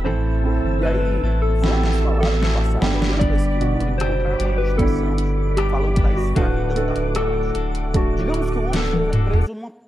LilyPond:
<<
  \new Staff \with { instrumentName = "Tonewheel organ" } { \time 4/4 \key g \major \tempo 4 = 76 << { <e'' e'''>2.~ <e'' e'''>8 <d'' d'''>8~ | <d'' d'''>1~ | <d'' d'''>1 | } \\ { <a' a''>2.~ <a' a''>8 <g b''>8~ | <g b''>1 | <a' fis''>1 | } >> }
  \new Staff \with { instrumentName = "Soft synth lead" } { \time 4/4 \key g \major c''4 b'8. a'4 a'16 a'8. r16 | d''4 c''8. b'16 a'4 g'8. fis'16 | b'4 a'4 fis'4 a'4 | }
  \new Staff \with { instrumentName = "Clean electric guitar" } { \time 4/4 \key g \major <a, e a c' e' a'>4 <a c' e' a'>8 <a c' e' a'>4. <a c' e' a'>8 <g b d' g'>8 | <g, d g b d' g'>4 <g d' g'>8 <g b d' g'>4. <g b d' g'>8 <g b d' g'>8 | <d a d' fis' a'>4 <a d' fis' a'>8 <d' fis' a'>4. <a d' fis' a'>8 <d' fis' a'>8 | }
  \new Staff \with { instrumentName = "Grand piano" } { \time 4/4 \key g \major <c' e' a'>8 <c' e' a'>4. <c' e' fis' g'>4. <b d' g'>8~ | <b d' g'>8 <b, d' fis'>4. <b d' e'>2 | <a d' fis'>8 <a d' a'>4. <a d' a'>2 | }
  \new Staff \with { instrumentName = "Grand piano" } { \clef bass \time 4/4 \key g \major <a, e>4. r2 <g, d>8~ | <g, d>4 r2. | a,4. r2 r8 | }
  \new Staff \with { instrumentName = "Sub bass" } { \clef bass \time 4/4 \key g \major a,,8. g,,8. a,,2 g,,8~ | g,,8. fis,,8. g,,2~ g,,8 | d,,8. d,,8. d,,2~ d,,8 | }
  \new DrumStaff \with { instrumentName = "Drums" } \drummode { \time 4/4 r4 r4 sn16 sn8 sn16 sn8 sn16 sn16 | <hh bd>8 hh16 hh16 <hh ss>8 hh8 <hh bd>8 hh8 <hh ss>8 <hh bd>8 | <hh bd>8 hh16 hh16 <hh ss>8 hh16 hh16 <hh bd>8 hh8 <hh sn>16 tommh16 <hh toml>16 tomfh16 | }
>>